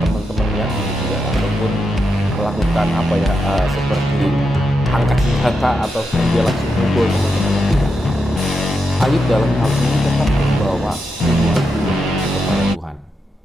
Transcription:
<<
  \new Staff \with { instrumentName = "Distorted electric guitar" } { \clef bass \time 4/4 \key cis \minor \tempo 4 = 94 r8 cis,4. gis,4 g,8 cis,8 | e,4 fis,8 cis2 b,8 | r1 | r1 |
cis,8 cis,8 r8 e,8 cis,8 fis,4 g,8 | }
  \new Staff \with { instrumentName = "Distorted electric guitar" } { \clef bass \time 4/4 \key cis \minor r8 cis,4. gis,4 g,8 cis,8 | e,4 fis,8 cis2 b,8 | cis,8 cis,8 r8 e,8 cis,8 fis,4 g,8 | cis,8 cis,8 fis,4 b,4 cis,4 |
cis,8 cis,8 r8 e,8 cis,8 fis,4 g,8 | }
  \new Staff \with { instrumentName = "Picked electric bass" } { \clef bass \time 4/4 \key cis \minor r8 cis,,4. gis,,4 g,,8 cis,,8 | e,,4 fis,,8 cis,2 b,,8 | cis,,8 cis,,8 r8 e,,8 cis,,8 fis,,4 g,,8 | cis,,8 cis,,8 fis,,4 b,,4 cis,,4 |
cis,,8 cis,,8 r8 e,,8 cis,,8 fis,,4 g,,8 | }
  \new DrumStaff \with { instrumentName = "Drums" } \drummode { \time 4/4 <hho bd>8 bd8 hho4 <hho bd sn>4 <hho bd>4 | <hho bd>4 <hho bd>8 bd16 sn16 sn8 tommh16 tommh16 toml8 tomfh16 tomfh16 | <cymc bd>4 hho4 <hho sn>8. sn16 hho4 | <hho bd>4 hho4 <hho sn>4 hho4 |
<hho bd>4 hho4 <hho sn>4 hho4 | }
>>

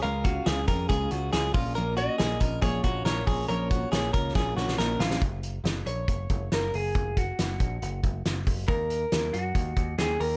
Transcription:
<<
  \new Staff \with { instrumentName = "Clean electric guitar" } { \time 4/4 \key ais \phrygian \tempo 4 = 139 eis''2.~ eis''8 r8 | r8 dis''4. cis''4 cis''4 | cis''2. r4 | r4. cis''4. ais'8 gis'8~ |
gis'8 fis'2 r4. | ais'4. fis'4. gis'8 ais'8 | }
  \new Staff \with { instrumentName = "Clean electric guitar" } { \time 4/4 \key ais \phrygian ais'8 fis'8 gis'8 ais'8 gis'8 fis'8 gis'8 eis'8 | ais'8 fis'8 gis'8 ais'8 gis'8 fis'8 ais'8 gis'8 | ais'8 fis'8 gis'8 ais'8 gis'8 fis'8 ais'8 eis'8 | r1 |
r1 | r1 | }
  \new Staff \with { instrumentName = "Steel-string acoustic guitar" } { \time 4/4 \key ais \phrygian <cis gis cis' eis' gis'>8 <cis' eis' gis'>8 <gis cis' eis' gis'>8 <cis' eis' gis'>8 <cis gis cis' eis' gis'>8 <cis' eis' gis'>8 <gis cis' eis' gis'>8 <ais cis' eis' ais'>8 | <ais, eis ais cis' eis' ais'>8 <ais cis' eis' ais'>8 <ais cis' eis' ais'>8 <ais cis' eis' ais'>8 <ais, eis ais cis' eis' ais'>8 <ais cis' eis' ais'>8 <ais cis' eis' ais'>8 <ais cis' eis' ais'>8 | <ais, eis ais cis' eis' ais'>8 <ais cis' eis' ais'>8 <ais cis' eis' ais'>8 <ais cis' eis' ais'>8 <ais, eis ais cis' eis' ais'>8 <ais cis' eis' ais'>8 <ais cis' eis' ais'>8 <ais cis' eis' ais'>8 | r1 |
r1 | r1 | }
  \new Staff \with { instrumentName = "Picked electric bass" } { \clef bass \time 4/4 \key ais \phrygian cis,4 cis,8 eis,8 cis,8 cis,8 cis,8 ais,,8~ | ais,,4 ais,,8 ais,,8 ais,,8 ais,,8 ais,,8 ais,,8 | ais,,4 ais,,8 cis,8 ais,,8 ais,,8 ais,,8 ais,,8 | fis,,4 fis,,8 ais,,8 fis,,8 fis,,8 fis,,8 fis,,8 |
fis,,4 fis,,8 ais,,8 fis,,8 fis,,8 fis,,8 fis,,8 | dis,4 dis,8 fis,8 dis,8 dis,8 dis,8 dis,8 | }
  \new DrumStaff \with { instrumentName = "Drums" } \drummode { \time 4/4 hh8 <hh bd>8 <hh sn>8 <hh bd>8 <hh bd>8 hh8 <hh sn>8 <hho bd>8 | hh8 hh8 <hh sn>8 <hh bd>8 <hh bd>8 <hh bd>8 <hh sn>8 <hho bd>8 | hh8 <hh bd>8 <hh sn>8 <hh bd>8 <bd sn>8 sn16 sn16 sn8 sn16 sn16 | <hh bd>8 hh8 <hh sn>8 hh8 <hh bd>8 <hh bd>8 <hh sn>8 hho8 |
<hh bd>8 <hh bd>8 <hh sn>8 <hh bd>8 hh8 <hh bd>8 <hh sn>8 <hho bd>8 | <hh bd>8 hh8 <hh sn>8 hh8 <hh bd>8 <hh bd>8 <hh sn>8 hho8 | }
>>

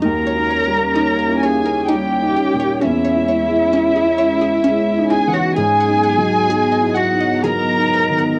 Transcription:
<<
  \new Staff \with { instrumentName = "Violin section" } { \time 3/4 \key gis \minor \tempo 4 = 65 ais''4. gis''8 g''4 | e''2~ e''8 gis''16 fis''16 | gis''4. fis''8 ais''4 | }
  \new Staff \with { instrumentName = "Synth pluck" } { \time 3/4 \key gis \minor dis'16 cis''16 cis''16 r16 dis'16 ais'16 cis''16 ais'16 dis'16 r16 g'16 cis''16 | cis'16 cis''16 cis''16 r16 cis'16 gis'16 cis''16 gis'16 cis'16 r16 e'16 cis''16 | gis'16 fis''16 fis''16 r16 gis'16 dis''16 fis''16 dis''16 gis'16 r16 b'16 fis''16 | }
  \new Staff \with { instrumentName = "Cello" } { \time 3/4 \key gis \minor ais'4. gis'8 g'4 | e'2~ e'8 gis'16 fis'16 | gis'4. fis'8 ais'4 | }
  \new Staff \with { instrumentName = "Felt piano" } { \time 3/4 \key gis \minor \tuplet 3/2 { dis,8 dis'8 g8 dis'8 e'8 dis'8 g8 dis'8 ais,8 } | \tuplet 3/2 { e,8 e'8 gis8 e'4 e'8 gis8 dis'8 e8 } | \tuplet 3/2 { gis,8 dis'8 fis8 dis'8 e'8 dis'8 fis8 dis'8 dis8 } | }
  \new Staff \with { instrumentName = "Analog synth pad" } { \time 3/4 \key gis \minor << { <cis' cis''>2.~ | <cis' cis''>2. | <b dis''>2. | } \\ { ais2. | gis2. | fis2. | } >> }
>>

